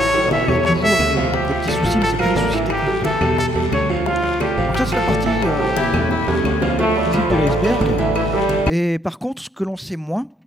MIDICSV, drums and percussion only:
0, 0, Header, 1, 2, 480
1, 0, Start_track
1, 0, Tempo, 340909
1, 1881, Time_signature, 4, 2, 24, 8
1, 12247, End_track
2, 0, Start_track
2, 0, Title_t, "Drums"
2, 194, Note_on_c, 9, 60, 33
2, 201, Note_on_c, 9, 65, 85
2, 208, Note_on_c, 9, 63, 37
2, 335, Note_off_c, 9, 60, 0
2, 342, Note_off_c, 9, 65, 0
2, 348, Note_off_c, 9, 63, 0
2, 435, Note_on_c, 9, 60, 55
2, 438, Note_on_c, 9, 63, 98
2, 441, Note_on_c, 9, 65, 65
2, 442, Note_on_c, 9, 73, 71
2, 576, Note_off_c, 9, 60, 0
2, 579, Note_off_c, 9, 63, 0
2, 582, Note_off_c, 9, 65, 0
2, 583, Note_off_c, 9, 73, 0
2, 673, Note_on_c, 9, 60, 33
2, 679, Note_on_c, 9, 63, 31
2, 679, Note_on_c, 9, 64, 75
2, 679, Note_on_c, 9, 73, 58
2, 680, Note_on_c, 9, 75, 69
2, 681, Note_on_c, 9, 65, 77
2, 814, Note_off_c, 9, 60, 0
2, 820, Note_off_c, 9, 63, 0
2, 820, Note_off_c, 9, 64, 0
2, 820, Note_off_c, 9, 73, 0
2, 821, Note_off_c, 9, 75, 0
2, 822, Note_off_c, 9, 65, 0
2, 913, Note_on_c, 9, 60, 65
2, 920, Note_on_c, 9, 63, 33
2, 921, Note_on_c, 9, 74, 67
2, 1054, Note_off_c, 9, 60, 0
2, 1061, Note_off_c, 9, 63, 0
2, 1062, Note_off_c, 9, 74, 0
2, 1158, Note_on_c, 9, 60, 31
2, 1165, Note_on_c, 9, 63, 31
2, 1299, Note_off_c, 9, 60, 0
2, 1305, Note_off_c, 9, 63, 0
2, 1399, Note_on_c, 9, 73, 73
2, 1401, Note_on_c, 9, 66, 83
2, 1402, Note_on_c, 9, 60, 35
2, 1402, Note_on_c, 9, 61, 86
2, 1403, Note_on_c, 9, 63, 34
2, 1406, Note_on_c, 9, 75, 60
2, 1539, Note_off_c, 9, 73, 0
2, 1542, Note_off_c, 9, 66, 0
2, 1543, Note_off_c, 9, 60, 0
2, 1543, Note_off_c, 9, 61, 0
2, 1544, Note_off_c, 9, 63, 0
2, 1547, Note_off_c, 9, 75, 0
2, 1640, Note_on_c, 9, 63, 61
2, 1641, Note_on_c, 9, 73, 68
2, 1644, Note_on_c, 9, 66, 99
2, 1781, Note_off_c, 9, 63, 0
2, 1782, Note_off_c, 9, 73, 0
2, 1785, Note_off_c, 9, 66, 0
2, 1881, Note_on_c, 9, 60, 70
2, 1882, Note_on_c, 9, 74, 63
2, 1884, Note_on_c, 9, 63, 32
2, 2022, Note_off_c, 9, 60, 0
2, 2022, Note_off_c, 9, 74, 0
2, 2025, Note_off_c, 9, 63, 0
2, 2123, Note_on_c, 9, 60, 31
2, 2126, Note_on_c, 9, 65, 67
2, 2128, Note_on_c, 9, 63, 34
2, 2263, Note_off_c, 9, 60, 0
2, 2267, Note_off_c, 9, 65, 0
2, 2269, Note_off_c, 9, 63, 0
2, 2357, Note_on_c, 9, 73, 69
2, 2359, Note_on_c, 9, 60, 56
2, 2360, Note_on_c, 9, 63, 99
2, 2367, Note_on_c, 9, 65, 93
2, 2367, Note_on_c, 9, 75, 61
2, 2498, Note_off_c, 9, 73, 0
2, 2500, Note_off_c, 9, 60, 0
2, 2501, Note_off_c, 9, 63, 0
2, 2507, Note_off_c, 9, 75, 0
2, 2508, Note_off_c, 9, 65, 0
2, 2602, Note_on_c, 9, 73, 61
2, 2603, Note_on_c, 9, 60, 36
2, 2609, Note_on_c, 9, 63, 32
2, 2743, Note_off_c, 9, 73, 0
2, 2744, Note_off_c, 9, 60, 0
2, 2750, Note_off_c, 9, 63, 0
2, 2841, Note_on_c, 9, 60, 67
2, 2846, Note_on_c, 9, 63, 35
2, 2846, Note_on_c, 9, 74, 72
2, 2847, Note_on_c, 9, 65, 65
2, 2982, Note_off_c, 9, 60, 0
2, 2986, Note_off_c, 9, 63, 0
2, 2987, Note_off_c, 9, 74, 0
2, 2988, Note_off_c, 9, 65, 0
2, 3081, Note_on_c, 9, 63, 33
2, 3084, Note_on_c, 9, 65, 82
2, 3087, Note_on_c, 9, 60, 34
2, 3087, Note_on_c, 9, 75, 65
2, 3222, Note_off_c, 9, 63, 0
2, 3225, Note_off_c, 9, 65, 0
2, 3228, Note_off_c, 9, 60, 0
2, 3228, Note_off_c, 9, 75, 0
2, 3322, Note_on_c, 9, 63, 78
2, 3322, Note_on_c, 9, 66, 66
2, 3325, Note_on_c, 9, 73, 69
2, 3328, Note_on_c, 9, 60, 31
2, 3328, Note_on_c, 9, 61, 89
2, 3463, Note_off_c, 9, 63, 0
2, 3463, Note_off_c, 9, 66, 0
2, 3466, Note_off_c, 9, 73, 0
2, 3468, Note_off_c, 9, 60, 0
2, 3468, Note_off_c, 9, 61, 0
2, 3563, Note_on_c, 9, 65, 72
2, 3565, Note_on_c, 9, 73, 68
2, 3704, Note_off_c, 9, 65, 0
2, 3706, Note_off_c, 9, 73, 0
2, 3802, Note_on_c, 9, 65, 88
2, 3803, Note_on_c, 9, 60, 66
2, 3806, Note_on_c, 9, 63, 31
2, 3806, Note_on_c, 9, 74, 68
2, 3807, Note_on_c, 9, 75, 59
2, 3943, Note_off_c, 9, 65, 0
2, 3944, Note_off_c, 9, 60, 0
2, 3947, Note_off_c, 9, 63, 0
2, 3947, Note_off_c, 9, 74, 0
2, 3947, Note_off_c, 9, 75, 0
2, 4043, Note_on_c, 9, 63, 35
2, 4051, Note_on_c, 9, 60, 34
2, 4183, Note_off_c, 9, 63, 0
2, 4191, Note_off_c, 9, 60, 0
2, 4280, Note_on_c, 9, 65, 62
2, 4286, Note_on_c, 9, 73, 71
2, 4287, Note_on_c, 9, 60, 61
2, 4290, Note_on_c, 9, 63, 93
2, 4421, Note_off_c, 9, 65, 0
2, 4427, Note_off_c, 9, 73, 0
2, 4428, Note_off_c, 9, 60, 0
2, 4431, Note_off_c, 9, 63, 0
2, 4522, Note_on_c, 9, 65, 94
2, 4525, Note_on_c, 9, 60, 33
2, 4527, Note_on_c, 9, 63, 31
2, 4527, Note_on_c, 9, 64, 73
2, 4527, Note_on_c, 9, 73, 60
2, 4527, Note_on_c, 9, 75, 76
2, 4663, Note_off_c, 9, 65, 0
2, 4666, Note_off_c, 9, 60, 0
2, 4668, Note_off_c, 9, 63, 0
2, 4668, Note_off_c, 9, 64, 0
2, 4668, Note_off_c, 9, 73, 0
2, 4668, Note_off_c, 9, 75, 0
2, 4764, Note_on_c, 9, 63, 35
2, 4764, Note_on_c, 9, 64, 69
2, 4765, Note_on_c, 9, 60, 72
2, 4765, Note_on_c, 9, 74, 70
2, 4904, Note_off_c, 9, 63, 0
2, 4904, Note_off_c, 9, 64, 0
2, 4905, Note_off_c, 9, 74, 0
2, 4906, Note_off_c, 9, 60, 0
2, 5002, Note_on_c, 9, 60, 34
2, 5003, Note_on_c, 9, 63, 31
2, 5006, Note_on_c, 9, 65, 69
2, 5142, Note_off_c, 9, 60, 0
2, 5143, Note_off_c, 9, 63, 0
2, 5147, Note_off_c, 9, 65, 0
2, 5242, Note_on_c, 9, 73, 64
2, 5244, Note_on_c, 9, 60, 35
2, 5244, Note_on_c, 9, 61, 84
2, 5248, Note_on_c, 9, 65, 81
2, 5248, Note_on_c, 9, 75, 62
2, 5249, Note_on_c, 9, 63, 36
2, 5383, Note_off_c, 9, 73, 0
2, 5385, Note_off_c, 9, 60, 0
2, 5385, Note_off_c, 9, 61, 0
2, 5389, Note_off_c, 9, 65, 0
2, 5389, Note_off_c, 9, 75, 0
2, 5390, Note_off_c, 9, 63, 0
2, 5484, Note_on_c, 9, 73, 70
2, 5624, Note_off_c, 9, 73, 0
2, 5721, Note_on_c, 9, 60, 71
2, 5725, Note_on_c, 9, 74, 73
2, 5729, Note_on_c, 9, 63, 33
2, 5862, Note_off_c, 9, 60, 0
2, 5866, Note_off_c, 9, 74, 0
2, 5870, Note_off_c, 9, 63, 0
2, 5958, Note_on_c, 9, 60, 32
2, 5963, Note_on_c, 9, 65, 66
2, 5977, Note_on_c, 9, 63, 38
2, 6099, Note_off_c, 9, 60, 0
2, 6104, Note_off_c, 9, 65, 0
2, 6118, Note_off_c, 9, 63, 0
2, 6199, Note_on_c, 9, 60, 59
2, 6204, Note_on_c, 9, 65, 83
2, 6205, Note_on_c, 9, 73, 70
2, 6207, Note_on_c, 9, 63, 92
2, 6210, Note_on_c, 9, 75, 60
2, 6340, Note_off_c, 9, 60, 0
2, 6345, Note_off_c, 9, 65, 0
2, 6346, Note_off_c, 9, 73, 0
2, 6348, Note_off_c, 9, 63, 0
2, 6351, Note_off_c, 9, 75, 0
2, 6444, Note_on_c, 9, 60, 36
2, 6444, Note_on_c, 9, 73, 65
2, 6449, Note_on_c, 9, 63, 31
2, 6585, Note_off_c, 9, 60, 0
2, 6585, Note_off_c, 9, 73, 0
2, 6590, Note_off_c, 9, 63, 0
2, 6680, Note_on_c, 9, 60, 63
2, 6686, Note_on_c, 9, 65, 62
2, 6686, Note_on_c, 9, 74, 70
2, 6689, Note_on_c, 9, 63, 37
2, 6821, Note_off_c, 9, 60, 0
2, 6826, Note_off_c, 9, 74, 0
2, 6827, Note_off_c, 9, 65, 0
2, 6830, Note_off_c, 9, 63, 0
2, 6922, Note_on_c, 9, 60, 34
2, 6927, Note_on_c, 9, 75, 58
2, 6929, Note_on_c, 9, 65, 89
2, 6931, Note_on_c, 9, 63, 34
2, 7062, Note_off_c, 9, 60, 0
2, 7068, Note_off_c, 9, 75, 0
2, 7070, Note_off_c, 9, 65, 0
2, 7071, Note_off_c, 9, 63, 0
2, 7159, Note_on_c, 9, 60, 39
2, 7159, Note_on_c, 9, 61, 85
2, 7166, Note_on_c, 9, 63, 83
2, 7166, Note_on_c, 9, 73, 70
2, 7300, Note_off_c, 9, 60, 0
2, 7300, Note_off_c, 9, 61, 0
2, 7307, Note_off_c, 9, 63, 0
2, 7307, Note_off_c, 9, 73, 0
2, 7400, Note_on_c, 9, 73, 79
2, 7407, Note_on_c, 9, 65, 72
2, 7541, Note_off_c, 9, 73, 0
2, 7548, Note_off_c, 9, 65, 0
2, 7638, Note_on_c, 9, 60, 68
2, 7641, Note_on_c, 9, 74, 66
2, 7642, Note_on_c, 9, 65, 99
2, 7642, Note_on_c, 9, 75, 55
2, 7644, Note_on_c, 9, 63, 28
2, 7779, Note_off_c, 9, 60, 0
2, 7781, Note_off_c, 9, 74, 0
2, 7783, Note_off_c, 9, 65, 0
2, 7783, Note_off_c, 9, 75, 0
2, 7785, Note_off_c, 9, 63, 0
2, 7880, Note_on_c, 9, 60, 32
2, 7883, Note_on_c, 9, 65, 83
2, 7886, Note_on_c, 9, 63, 34
2, 8021, Note_off_c, 9, 60, 0
2, 8024, Note_off_c, 9, 65, 0
2, 8027, Note_off_c, 9, 63, 0
2, 8116, Note_on_c, 9, 73, 76
2, 8118, Note_on_c, 9, 60, 97
2, 8125, Note_on_c, 9, 63, 94
2, 8257, Note_off_c, 9, 73, 0
2, 8258, Note_off_c, 9, 60, 0
2, 8265, Note_off_c, 9, 63, 0
2, 8357, Note_on_c, 9, 73, 69
2, 8358, Note_on_c, 9, 60, 70
2, 8362, Note_on_c, 9, 75, 72
2, 8366, Note_on_c, 9, 63, 31
2, 8366, Note_on_c, 9, 64, 81
2, 8366, Note_on_c, 9, 66, 100
2, 8498, Note_off_c, 9, 73, 0
2, 8499, Note_off_c, 9, 60, 0
2, 8503, Note_off_c, 9, 75, 0
2, 8506, Note_off_c, 9, 66, 0
2, 8507, Note_off_c, 9, 63, 0
2, 8507, Note_off_c, 9, 64, 0
2, 8597, Note_on_c, 9, 74, 72
2, 8598, Note_on_c, 9, 61, 82
2, 8600, Note_on_c, 9, 63, 34
2, 8738, Note_off_c, 9, 74, 0
2, 8739, Note_off_c, 9, 61, 0
2, 8741, Note_off_c, 9, 63, 0
2, 8844, Note_on_c, 9, 66, 86
2, 8846, Note_on_c, 9, 63, 33
2, 8984, Note_off_c, 9, 66, 0
2, 8987, Note_off_c, 9, 63, 0
2, 9079, Note_on_c, 9, 73, 67
2, 9083, Note_on_c, 9, 66, 90
2, 9084, Note_on_c, 9, 61, 82
2, 9084, Note_on_c, 9, 75, 68
2, 9220, Note_off_c, 9, 73, 0
2, 9224, Note_off_c, 9, 66, 0
2, 9225, Note_off_c, 9, 61, 0
2, 9225, Note_off_c, 9, 75, 0
2, 9320, Note_on_c, 9, 61, 83
2, 9322, Note_on_c, 9, 73, 76
2, 9325, Note_on_c, 9, 66, 93
2, 9461, Note_off_c, 9, 61, 0
2, 9462, Note_off_c, 9, 73, 0
2, 9466, Note_off_c, 9, 66, 0
2, 9558, Note_on_c, 9, 56, 102
2, 9562, Note_on_c, 9, 74, 74
2, 9572, Note_on_c, 9, 63, 34
2, 9699, Note_off_c, 9, 56, 0
2, 9703, Note_off_c, 9, 74, 0
2, 9713, Note_off_c, 9, 63, 0
2, 9804, Note_on_c, 9, 68, 87
2, 9945, Note_off_c, 9, 68, 0
2, 10039, Note_on_c, 9, 56, 68
2, 10039, Note_on_c, 9, 73, 74
2, 10045, Note_on_c, 9, 75, 64
2, 10047, Note_on_c, 9, 66, 60
2, 10047, Note_on_c, 9, 68, 109
2, 10049, Note_on_c, 9, 63, 108
2, 10180, Note_off_c, 9, 56, 0
2, 10180, Note_off_c, 9, 73, 0
2, 10186, Note_off_c, 9, 75, 0
2, 10188, Note_off_c, 9, 66, 0
2, 10188, Note_off_c, 9, 68, 0
2, 10190, Note_off_c, 9, 63, 0
2, 10280, Note_on_c, 9, 73, 68
2, 10286, Note_on_c, 9, 63, 34
2, 10420, Note_off_c, 9, 73, 0
2, 10427, Note_off_c, 9, 63, 0
2, 10516, Note_on_c, 9, 56, 113
2, 10524, Note_on_c, 9, 74, 75
2, 10525, Note_on_c, 9, 63, 35
2, 10527, Note_on_c, 9, 68, 81
2, 10657, Note_off_c, 9, 56, 0
2, 10665, Note_off_c, 9, 74, 0
2, 10666, Note_off_c, 9, 63, 0
2, 10668, Note_off_c, 9, 68, 0
2, 10759, Note_on_c, 9, 56, 71
2, 10765, Note_on_c, 9, 75, 65
2, 10766, Note_on_c, 9, 63, 35
2, 10767, Note_on_c, 9, 68, 113
2, 10900, Note_off_c, 9, 56, 0
2, 10906, Note_off_c, 9, 63, 0
2, 10906, Note_off_c, 9, 75, 0
2, 10908, Note_off_c, 9, 68, 0
2, 10999, Note_on_c, 9, 56, 75
2, 11001, Note_on_c, 9, 63, 91
2, 11007, Note_on_c, 9, 73, 67
2, 11008, Note_on_c, 9, 66, 82
2, 11140, Note_off_c, 9, 56, 0
2, 11142, Note_off_c, 9, 63, 0
2, 11148, Note_off_c, 9, 73, 0
2, 11149, Note_off_c, 9, 66, 0
2, 11242, Note_on_c, 9, 56, 80
2, 11245, Note_on_c, 9, 73, 72
2, 11247, Note_on_c, 9, 63, 86
2, 11249, Note_on_c, 9, 68, 92
2, 11383, Note_off_c, 9, 56, 0
2, 11386, Note_off_c, 9, 73, 0
2, 11388, Note_off_c, 9, 63, 0
2, 11389, Note_off_c, 9, 68, 0
2, 11483, Note_on_c, 9, 56, 99
2, 11483, Note_on_c, 9, 63, 36
2, 11485, Note_on_c, 9, 74, 71
2, 11486, Note_on_c, 9, 75, 68
2, 11488, Note_on_c, 9, 68, 104
2, 11623, Note_off_c, 9, 56, 0
2, 11624, Note_off_c, 9, 63, 0
2, 11626, Note_off_c, 9, 74, 0
2, 11627, Note_off_c, 9, 75, 0
2, 11629, Note_off_c, 9, 68, 0
2, 11722, Note_on_c, 9, 63, 38
2, 11863, Note_off_c, 9, 63, 0
2, 11957, Note_on_c, 9, 63, 107
2, 11960, Note_on_c, 9, 56, 68
2, 11964, Note_on_c, 9, 66, 56
2, 11964, Note_on_c, 9, 68, 70
2, 11964, Note_on_c, 9, 73, 80
2, 12098, Note_off_c, 9, 63, 0
2, 12101, Note_off_c, 9, 56, 0
2, 12104, Note_off_c, 9, 66, 0
2, 12104, Note_off_c, 9, 68, 0
2, 12105, Note_off_c, 9, 73, 0
2, 12196, Note_on_c, 9, 56, 65
2, 12200, Note_on_c, 9, 63, 33
2, 12200, Note_on_c, 9, 64, 75
2, 12203, Note_on_c, 9, 68, 106
2, 12204, Note_on_c, 9, 75, 81
2, 12247, Note_off_c, 9, 56, 0
2, 12247, Note_off_c, 9, 63, 0
2, 12247, Note_off_c, 9, 64, 0
2, 12247, Note_off_c, 9, 68, 0
2, 12247, Note_off_c, 9, 75, 0
2, 12247, End_track
0, 0, End_of_file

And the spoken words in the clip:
Euh, il y a toujours des, petits soucis, mais c'est plus des soucis techniques pour le coup. Donc ça, c'est la partie visible de l'iceberg. Et par contre, ce que l'on sait moins,